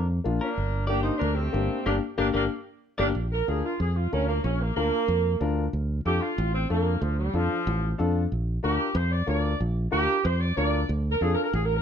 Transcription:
Already playing: F2
0.24 A#1 A#3 D4 F4
0.41 A#3 D4 A#4
0.58 G1
0.87 A#3 D4 G4 D5
1.03 C4 D#4 C5
1.18 D2 A#3 D4 A#4
1.35 C4 G4
1.39 A3
1.53 G1 A#3 D4 G4
1.86 G1 G3 A#3 D4 G4 A#4 D5
2.18 G1 G3 A#3 D4 G4 A#4 D5
2.33 G1 G3 A#3 D4 G4 A#4 D5
2.98 G1 G3 A#3 D4 G4 A#4 D5
3.15 A#1
3.32 A#4
3.47 D2 D4 F4 G#4 A#4
3.64 F4
3.80 F2 G#4
3.96 F4
4.12 D2 C#4 D4 F4 A#4
4.28 A#3
4.44 A#1 C#4
4.60 A#3
4.76 D2 A#3 D4 F4 A#4
5.08 F2
5.40 D2 D4 F4 A#4
5.73 D2
6.05 F2 D4 F4 G4 A4
6.22 F4
6.38 A1
6.53 C4
6.69 F2 A#3 D4 F4 A4
7.02 D2 F3
7.18 G3
7.34 F2 F3 D4 F4 A4
7.67 A1
7.98 F2 D4 F4 A4
8.32 A#1
8.63 D2 D4 F4 G4 A#4
8.95 F2 C5
9.11 D5
9.26 D2 D4 F4 A#4 D5
9.60 A#1
9.91 D2 D4 F4 G4 A#4
10.25 F2 C5
10.41 D5
10.57 D2 D4 F4 A#4 D5
10.89 D2
11.11 A#4
11.21 F2 D4 F4 G#4 A4
11.34 A#4
11.43 A#4
11.53 A1 G#4
11.65 A#4
11.75 A#4

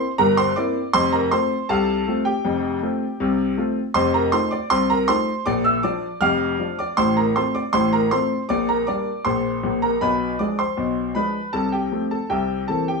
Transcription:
Already playing: C5 C6
0.18 G1 G2 A#4 A#5
0.37 C5 C6
0.56 A#3 C4 E4 D5 D6
0.93 F1 F2 C5 C6
1.13 A#4 A#5
1.31 A3 C4 F4 C5 C6
1.69 C2 C3 A4 F5 A5
2.08 A3 C4 F4
2.25 G4 G5
2.45 F1 F2
2.82 A3 C4 F4
3.20 C2 C3
3.57 A3 C4 F4
3.94 F1 F2 C5 C6
4.14 A#4 A#5
4.32 A3 D#4 F4 C5 C6
4.51 D5 D6
4.70 C2 C3 C5 C6
4.90 A#4 A#5
5.08 A3 D#4 F4 C5 C6
5.46 A#1 A#2 D5 D6
5.65 E5 E6
5.83 F3 D4 F4 D5 D6
6.21 F1 F2 F5 D6 F6
6.59 F3 D4 F4
6.79 D5 D6
6.97 A1 A2 C5 C6
7.17 A#4 A#5
7.36 A3 C4 F4 C5 C6
7.55 D5 D6
7.73 A1 A2 C5 C6
7.93 A#4 A#5
8.11 A3 C4 F4 C5 C6
8.49 A#1 A#2 D5 D6
8.69 A#4 A#5
8.87 G3 A#3 D4 D5 D6
9.25 A#1 A#2 C5 C6
9.63 A#1 A#2
9.82 A#4 A#5
10.01 B1 B2 B4 G#5 B5
10.39 F3 G#3 D4 D5 D6
10.59 C5 C6
10.77 B1 B2
11.15 F3 G#3 D4 B4 B5
11.53 C2 C3 A4 A5
11.72 G4 G5
11.92 F3 A3 C4
12.11 A4 A5
12.30 C2 C3 G4 E5 G5
12.68 E3 A#3 C4 A4 A5
12.88 G4 G5

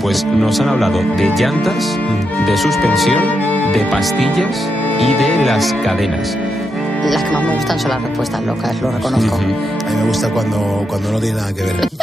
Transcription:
Already playing: A3
0.04 D3 A3 D4
0.40 G3
0.77 F3
1.13 A4
1.50 F4
2.28 D3 G3 A#4
2.67 F3
3.03 G3
3.40 A4
3.77 G3 A#3 G4
4.15 F3
4.52 C#3 E3 A3 A4
5.26 A3
5.62 F4
5.99 G3 E4
6.73 D3 F3 A3 G4
7.47 A#2 D3 A#3
7.87 F4
8.07 D4
8.26 A2 E3 A#3 C#4
8.89 E4
9.09 D3 F3 A3 D4
11.59 F2 F3 A3 F4

